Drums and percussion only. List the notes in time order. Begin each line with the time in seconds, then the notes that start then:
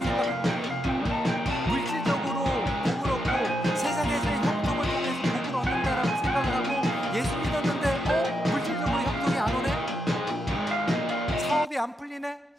0.04 kick, ride
0.23 ride
0.44 snare, ride
0.64 ride
0.84 kick, ride
1.05 kick, ride
1.25 snare, ride
1.46 kick, crash
1.66 kick
1.86 ride
2.06 snare, ride
2.27 ride
2.46 kick, ride
2.66 kick, ride
2.85 snare, ride
3.05 kick, ride
3.25 kick, ride
3.45 ride
3.64 snare, ride
3.84 ride
4.03 kick, ride
4.23 kick, ride
4.43 snare, ride
4.64 kick, ride
4.83 kick, crash
5.04 ride
5.24 snare, ride
5.44 ride
5.63 kick, ride
5.84 kick, ride
6.03 snare, ride
6.24 kick, ride
6.44 kick, ride
6.64 ride
6.83 snare, ride
7.03 ride
7.24 kick, ride
7.44 kick, ride
7.64 snare, ride
7.85 kick, ride
8.05 kick, ride
8.25 ride
8.45 snare, ride
8.65 ride
8.86 kick, ride
9.06 kick, ride
9.27 snare, ride
9.46 kick, ride
9.67 kick, ride
9.87 ride
10.07 snare, ride
10.27 ride
10.47 kick, ride
10.67 ride
10.88 snare, ride
11.09 ride
11.28 kick, crash
11.49 ride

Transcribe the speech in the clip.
생각한 거예요. 물질적으로 복을 얻고 세상에서의 형통을 통해서 복을 얻는다라고 생각을 하고 예수 믿었는데 어? 물질적으로 형통이 안 오네? 사업이 안 풀리네?